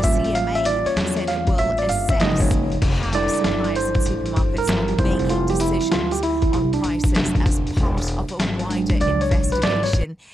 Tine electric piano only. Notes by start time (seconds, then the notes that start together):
0.03 G3 A#3 C#4 F4 E5
0.35 F5
0.55 E5
0.66 D5
0.86 C#5
1.28 F5
1.59 E5
1.79 D5
1.89 F5
2.10 E5
2.20 F3 G#3 A#3 D#4 D#5
2.41 C#5
3.12 G3 D4 E4 A4 D5
3.76 C5
4.58 A#4
4.98 F3 G3 C4 E4 C5
5.30 F4
5.50 G4
5.61 E4
5.92 F4
6.12 G4
6.23 E4
6.74 D4
8.69 F#3 G#3 D4
9.01 D5
9.21 C#5
9.52 B4
9.64 D5
9.83 C#5